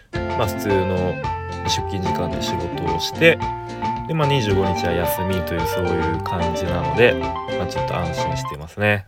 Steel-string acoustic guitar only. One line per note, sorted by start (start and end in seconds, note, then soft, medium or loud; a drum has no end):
0.13 0.32 A3 medium
0.13 0.32 C4 medium
0.13 muted steel-string acoustic guitar stroke medium
0.41 0.56 F3 soft
0.41 0.57 A3 medium
0.41 0.54 C4 medium
0.55 0.73 A3 soft
0.55 0.72 C4 soft
0.95 1.13 F3 soft
0.95 1.14 A3 soft
0.95 1.14 C4 medium
1.48 1.67 F3 soft
1.48 1.69 C4 soft
2.03 2.19 F3 soft
2.03 2.20 A3 soft
2.03 muted steel-string acoustic guitar stroke medium
2.17 2.32 A3 soft
2.17 2.31 C4 soft
2.31 2.49 F3 medium
2.31 2.50 A#3 medium
2.31 2.50 D4 medium
2.58 2.73 F3 soft
2.58 2.74 A#3 medium
2.58 2.71 D4 medium
2.72 2.89 D4 soft
3.12 3.30 F3 soft
3.12 3.32 A#3 medium
3.12 3.32 D4 medium
3.67 3.85 F3 medium
3.67 3.86 A#3 medium
3.67 3.86 D4 medium
4.21 4.37 F3 medium
4.21 4.38 A#3 medium
4.21 4.35 D4 medium
4.36 4.47 A#3 soft
4.36 4.49 D4 soft
4.49 4.67 A#3 medium
4.49 4.68 D4 medium
4.49 4.68 G4 medium
4.75 4.91 A#3 medium
4.75 4.92 D4 medium
4.75 4.87 G4 medium
4.89 5.06 G4 soft
4.93 5.08 D4 soft
5.29 5.48 A#3 soft
5.29 5.49 D4 medium
5.29 5.50 G4 medium
5.85 6.03 A#3 medium
5.85 6.04 D4 medium
5.85 6.05 G4 medium
6.38 6.54 A#3 soft
6.38 6.55 D4 medium
6.38 6.52 G4 soft
6.53 6.66 D4 soft
6.53 6.66 G4 soft
6.65 6.84 E3 medium
6.65 6.84 C4 medium
6.65 6.84 E4 medium
6.65 muted steel-string acoustic guitar stroke medium
6.91 7.08 E3 medium
6.91 7.08 C4 soft
6.91 7.08 E4 soft
6.91 7.06 G4 medium
7.07 7.26 C4 soft
7.07 7.25 E4 soft
7.07 7.24 G4 soft
7.48 7.66 E3 medium
7.48 7.66 C4 medium
7.48 7.67 E4 medium
7.48 7.68 G4 medium
8.02 8.20 E3 medium
8.02 8.21 E4 medium
8.02 8.22 G4 medium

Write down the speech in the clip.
まあ普通の出勤時間で仕事をして でまあ25日は休みというそういう感じなので まあちょっと安心してますね。